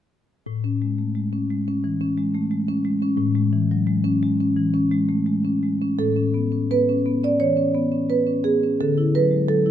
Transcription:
0.46 1.80 A2 soft
0.64 0.92 C#4 soft
0.82 1.09 G#3 soft
0.98 1.16 A3 soft
1.15 1.43 G#3 soft
1.33 1.60 C#4 soft
1.51 1.77 G#3 soft
1.68 1.94 C#4 soft
1.84 2.11 E3 soft
2.01 2.28 C#4 soft
2.17 2.45 G#3 soft
2.35 2.52 A3 soft
2.51 2.78 G#3 soft
2.68 2.96 C#4 soft
2.85 3.12 G#3 soft
3.02 3.30 C#4 soft
3.18 4.52 A2 medium
3.35 3.63 G#3 soft
3.53 3.81 E3 soft
3.71 3.88 F#3 soft
3.87 4.15 G#3 soft
4.04 4.32 C#4 soft
4.22 4.50 G#3 soft
4.40 4.68 C#4 soft
4.57 4.85 E3 soft
4.74 5.02 C#4 soft
4.91 5.20 G#3 soft
5.09 5.27 A3 soft
5.26 5.56 G#3 soft
5.45 5.74 C#4 soft
5.63 5.93 G#3 soft
5.82 6.00 C#4 soft
5.99 7.36 A2 soft
5.99 6.67 A4 medium
6.17 6.46 C#4 soft
6.34 6.63 B3 soft
6.52 6.70 C#4 soft
6.71 6.99 B3 soft
6.71 7.21 B4 medium
6.89 7.17 C#4 soft
7.06 7.34 B3 soft
7.23 7.51 C#4 soft
7.23 7.41 D5 medium
7.40 7.68 E3 soft
7.40 8.07 C#5 medium
7.57 7.85 C#4 soft
7.75 8.03 B3 soft
7.92 8.10 C#4 soft
8.10 8.38 B3 soft
8.10 8.44 B4 medium
8.27 8.55 C#4 soft
8.44 8.73 B3 soft
8.44 8.79 G#4 medium
8.63 8.81 C#4 soft
8.81 9.70 D3 soft
8.81 9.14 A4 soft
8.98 9.26 E4 soft
9.15 9.43 F#3 soft
9.15 9.48 B4 medium
9.31 9.49 G#3 soft
9.49 9.70 F#3 soft
9.49 9.70 A4 medium
9.66 9.70 E4 soft

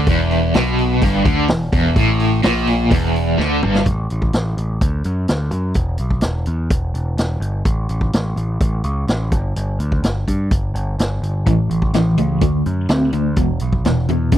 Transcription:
0.07 0.51 E1 medium
0.07 0.55 E2 loud
0.07 kick loud
0.07 open hi-hat medium
0.31 open hi-hat soft
0.54 0.99 B1 medium
0.54 1.01 B2 loud
0.54 snare loud
0.54 open hi-hat medium
0.79 open hi-hat soft
1.02 1.24 G1 medium
1.02 1.25 G2 medium
1.02 kick loud
1.02 open hi-hat medium
1.25 1.47 D2 loud
1.25 1.48 D3 loud
1.25 kick loud
1.25 open hi-hat medium
1.48 1.72 E1 medium
1.48 1.68 E2 medium
1.48 snare loud
1.48 open hi-hat medium
1.72 1.95 E1 medium
1.72 1.96 E2 medium
1.72 kick loud
1.72 open hi-hat medium
1.96 2.40 A1 medium
1.96 2.43 A2 loud
1.96 kick loud
1.96 open hi-hat medium
2.20 open hi-hat medium
2.43 2.88 A#1 medium
2.43 2.90 A#2 loud
2.43 snare loud
2.43 open hi-hat medium
2.67 snare soft
2.67 open hi-hat medium
2.90 3.35 E1 medium
2.90 3.37 E2 medium
2.90 kick loud
2.90 open hi-hat medium
3.16 open hi-hat medium
3.38 3.60 D2 medium
3.38 3.61 D3 loud
3.38 snare medium
3.63 3.85 G1 medium
3.63 3.85 G2 medium
3.63 mid tom medium
3.75 snare medium
3.86 4.06 A1 medium
3.86 kick loud
3.86 closed hi-hat medium
4.10 4.31 A1 medium
4.10 closed hi-hat soft
4.22 kick medium
4.33 4.54 A1 medium
4.33 snare medium
4.33 closed hi-hat medium
4.57 4.78 A1 medium
4.57 closed hi-hat medium
4.81 5.01 D2 medium
4.81 kick loud
4.81 closed hi-hat medium
5.04 5.25 F#2 medium
5.04 closed hi-hat medium
5.28 5.50 D2 medium
5.28 snare loud
5.28 closed hi-hat medium
5.51 5.73 F#2 medium
5.51 closed hi-hat medium
5.74 5.96 E1 medium
5.74 kick medium
5.74 closed hi-hat medium
5.98 6.20 B1 medium
5.98 closed hi-hat medium
6.11 kick medium
6.21 6.44 E1 medium
6.21 snare loud
6.21 closed hi-hat medium
6.46 6.68 E2 medium
6.46 closed hi-hat medium
6.70 6.91 E1 medium
6.70 kick loud
6.70 closed hi-hat medium
6.94 7.15 E1 medium
6.94 closed hi-hat medium
7.17 7.38 E1 medium
7.17 snare medium
7.17 closed hi-hat medium
7.40 7.62 G1 medium
7.40 closed hi-hat medium
7.65 7.86 A1 medium
7.65 kick loud
7.65 closed hi-hat medium
7.89 8.10 A1 medium
7.89 closed hi-hat medium
8.01 kick medium
8.13 8.34 A1 medium
8.13 snare loud
8.13 closed hi-hat medium
8.36 8.57 A1 medium
8.36 closed hi-hat soft
8.61 8.81 A1 medium
8.61 kick loud
8.61 closed hi-hat medium
8.84 9.05 C#2 medium
8.84 closed hi-hat medium
9.07 9.33 A1 medium
9.07 snare loud
9.07 closed hi-hat medium
9.32 9.53 G1 medium
9.32 kick medium
9.32 closed hi-hat medium
9.56 9.77 G1 medium
9.56 closed hi-hat medium
9.79 10.00 D2 medium
9.79 closed hi-hat medium
9.92 kick medium
10.02 10.24 G1 medium
10.02 snare loud
10.02 closed hi-hat medium
10.28 10.48 G2 medium
10.28 kick medium
10.28 closed hi-hat medium
10.51 10.72 G1 medium
10.51 kick loud
10.51 closed hi-hat medium
10.74 10.95 G1 medium
10.74 closed hi-hat medium
10.99 11.19 G1 medium
10.99 snare medium
10.99 closed hi-hat medium
11.22 11.47 G1 medium
11.22 closed hi-hat medium
11.46 11.67 A1 medium
11.46 11.89 A2 medium
11.46 11.90 E3 medium
11.46 kick loud
11.46 closed hi-hat medium
11.70 11.91 A1 medium
11.70 closed hi-hat medium
11.82 kick medium
11.94 12.15 A1 medium
11.94 12.16 A2 medium
11.94 12.16 E3 medium
11.94 snare loud
11.94 closed hi-hat medium
12.18 12.41 C#2 medium
12.18 12.40 A2 medium
12.18 12.39 E3 medium
12.18 closed hi-hat medium
12.41 12.62 D2 medium
12.41 12.85 D3 medium
12.41 12.85 A3 medium
12.41 kick loud
12.41 closed hi-hat medium
12.66 12.87 F#2 medium
12.66 closed hi-hat medium
12.89 13.10 D2 medium
12.89 13.11 D3 medium
12.89 13.11 C4 medium
12.89 snare loud
12.89 closed hi-hat medium
13.13 13.34 D2 medium
13.13 13.35 D3 medium
13.13 13.35 A3 medium
13.13 closed hi-hat medium
13.36 13.58 E1 medium
13.36 13.80 E2 medium
13.36 13.81 B2 medium
13.36 kick loud
13.36 closed hi-hat medium
13.60 13.82 B1 medium
13.60 closed hi-hat medium
13.73 kick medium
13.85 14.06 E1 medium
13.85 14.07 E2 medium
13.85 14.07 B2 medium
13.85 snare loud
13.85 closed hi-hat medium
14.09 14.30 E2 medium
14.09 14.31 E2 medium
14.09 14.31 B2 medium
14.09 closed hi-hat medium
14.32 14.38 E1 medium
14.32 14.38 E2 medium
14.32 14.38 C#3 medium
14.32 kick loud
14.32 closed hi-hat medium

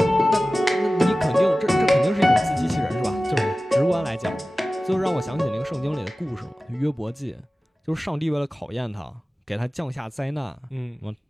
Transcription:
0.00 0.16 B1 loud
0.00 0.32 A4 loud
0.00 0.18 C#5 medium
0.00 kick loud
0.00 shaker soft
0.19 0.27 A4 medium
0.32 0.49 F#1 loud
0.32 0.96 G#4 loud
0.32 shaker medium
0.53 0.99 F#4 medium
0.53 shaker soft
0.67 finger snap medium
0.67 shaker soft
1.00 1.98 F#4 medium
1.00 1.12 A4 loud
1.00 kick medium
1.00 frame drum medium
1.00 shaker medium
1.21 1.32 F#1 medium
1.21 low woodblock medium
1.21 shaker soft
1.34 1.52 C#5 medium
1.34 shaker soft
1.68 1.86 F#4 loud
1.68 kick loud
1.68 frame drum medium
1.68 shaker medium
1.88 2.01 C#5 loud
1.88 finger snap medium
1.88 shaker soft
2.03 shaker soft
2.22 2.35 F#5 loud
2.22 frame drum medium
2.36 2.52 A1 loud
2.36 low woodblock medium
2.36 shaker medium
2.56 2.67 E2 loud
2.56 shaker soft
2.70 2.85 F#1 loud
2.70 kick loud
2.70 shaker soft
2.90 3.36 F#4 medium
2.90 shaker soft
3.04 3.19 C#2 loud
3.04 shaker medium
3.25 shaker soft
3.37 3.48 A4 medium
3.37 finger snap medium
3.37 shaker soft
3.58 shaker soft
3.71 4.23 C#5 medium
3.71 shaker medium
3.91 4.01 C#2 medium
3.91 shaker soft
4.06 shaker soft
4.24 4.32 A4 medium
4.24 frame drum medium
4.24 low woodblock medium
4.24 shaker soft
4.39 shaker medium
4.58 5.04 F#4 medium
4.58 finger snap medium
4.58 low woodblock medium
4.58 shaker soft
4.73 shaker soft
4.92 kick loud
4.92 shaker soft
5.06 5.17 A4 loud
5.06 shaker medium
5.25 5.36 C#2 medium
5.25 shaker soft
5.39 5.55 F#1 loud
5.39 5.91 C#5 medium
5.39 kick loud
5.39 shaker soft
5.60 shaker soft
5.73 5.88 C#2 loud
5.73 shaker medium
5.93 6.01 A4 medium
5.93 shaker soft
6.07 finger snap medium
6.07 shaker soft
6.26 6.72 F#4 medium
6.26 shaker soft
6.41 shaker medium
6.60 6.71 C#2 medium
6.60 low woodblock medium
6.60 shaker soft
6.74 6.85 A4 medium
6.74 shaker soft
6.95 shaker soft
7.07 7.59 C#5 medium
7.07 kick medium
7.07 frame drum medium
7.07 shaker medium
7.28 finger snap medium
7.28 shaker soft
7.43 shaker soft
7.61 7.69 A4 medium
7.61 frame drum medium
7.61 shaker soft
7.75 low woodblock medium
7.75 shaker medium
7.95 8.06 C#2 medium
7.95 8.09 F#4 medium

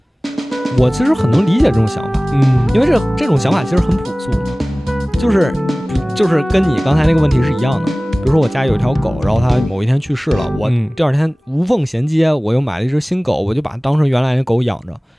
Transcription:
0.24 snare medium
0.38 snare medium
0.51 0.80 B4 medium
0.51 snare medium
0.65 snare medium
0.76 0.97 G1 medium
0.76 2.64 G3 medium
0.76 2.65 B3 soft
0.76 1.18 A4 loud
0.76 2.65 A4 medium
0.76 2.65 F#5 soft
0.76 kick loud
0.76 closed hi-hat medium
0.93 snare soft
1.05 closed hi-hat medium
1.18 1.37 G2 medium
1.18 1.61 A4 medium
1.18 closed hi-hat soft
1.33 snare loud
1.60 1.79 D2 medium
1.60 2.69 G4 medium
1.60 kick medium
1.60 closed hi-hat medium
1.74 closed hi-hat soft
1.87 closed hi-hat medium
2.14 2.33 G1 medium
2.14 kick medium
2.14 closed hi-hat medium
2.27 closed hi-hat medium
2.42 snare medium
2.55 2.69 G1 medium
2.68 2.78 A1 medium
2.68 4.82 G3 soft
2.68 4.83 C#4 soft
2.68 2.98 B4 medium
2.68 4.84 B4 medium
2.68 4.83 F#5 soft
2.68 kick medium
2.68 closed hi-hat medium
2.82 2.96 G1 medium
2.82 closed hi-hat medium
2.96 3.15 A1 medium
2.96 3.38 A4 medium
2.96 closed hi-hat medium
3.23 closed hi-hat medium
3.36 3.56 A2 medium
3.36 3.80 G4 medium
3.36 closed hi-hat soft
3.51 snare loud
3.77 3.96 A1 medium
3.77 4.07 A4 medium
3.77 kick medium
3.77 closed hi-hat medium
3.91 kick medium
3.91 closed hi-hat soft
4.05 4.60 B4 medium
4.05 closed hi-hat medium
4.32 4.51 B1 medium
4.32 kick medium
4.32 closed hi-hat medium
4.45 snare soft
4.45 closed hi-hat soft
4.60 4.78 C#2 medium
4.60 snare loud
4.86 5.05 C#2 medium
4.86 5.06 B4 loud
4.86 closed hi-hat medium
5.00 closed hi-hat soft
5.07 5.16 G#4 medium
5.12 5.33 D2 medium
5.12 7.27 F#3 medium
5.12 7.27 C4 soft
5.12 7.28 E4 medium
5.12 5.55 A4 loud
5.12 7.28 B4 medium
5.12 kick loud
5.12 closed hi-hat medium
5.41 closed hi-hat medium
5.54 5.73 D3 medium
5.54 5.86 A4 medium
5.54 closed hi-hat soft
5.69 snare loud
5.88 5.97 G4 medium
5.95 6.14 A2 medium
5.95 7.04 F#4 loud
5.95 kick medium
5.95 closed hi-hat medium
6.10 closed hi-hat soft
6.23 closed hi-hat medium
6.50 6.69 D2 medium
6.50 kick medium
6.50 closed hi-hat medium
6.63 closed hi-hat soft
6.78 snare loud
6.91 7.00 D2 medium
6.91 closed hi-hat soft
7.04 7.14 C2 medium
7.04 7.34 B4 medium
7.04 kick medium
7.04 closed hi-hat medium
7.18 7.27 D2 medium
7.18 closed hi-hat medium
7.30 7.50 E2 loud
7.30 9.45 G3 medium
7.30 9.45 D4 medium
7.30 9.45 E4 medium
7.30 7.60 A4 medium
7.30 7.39 A4 medium
7.30 kick loud
7.30 closed hi-hat medium
7.39 9.49 B4 medium
7.45 closed hi-hat soft
7.58 8.26 B4 medium
7.58 closed hi-hat medium
7.72 7.91 E3 medium
7.72 closed hi-hat soft
7.87 snare loud
8.13 8.32 G2 medium
8.13 kick loud
8.13 closed hi-hat medium
8.27 8.40 A4 medium
8.27 kick medium
8.27 closed hi-hat soft
8.41 9.18 G4 medium
8.41 snare medium
8.68 8.87 G1 medium
8.68 high tom medium
8.82 high tom soft
8.95 9.14 A1 medium
8.95 mid tom medium
9.22 9.41 F#1 medium
9.22 floor tom medium
9.36 floor tom medium
9.50 9.65 G1 medium
9.50 9.65 G3 medium
9.50 9.65 B3 medium
9.50 9.65 F#4 medium
9.50 9.65 G4 medium
9.50 9.65 A4 medium
9.50 kick medium
9.50 snare medium
10.31 10.56 G1 medium
10.31 10.56 G3 medium
10.31 10.56 B3 medium
10.31 10.56 F#4 medium
10.31 10.57 G4 medium
10.31 10.56 A4 medium
10.31 kick loud
10.31 crash medium

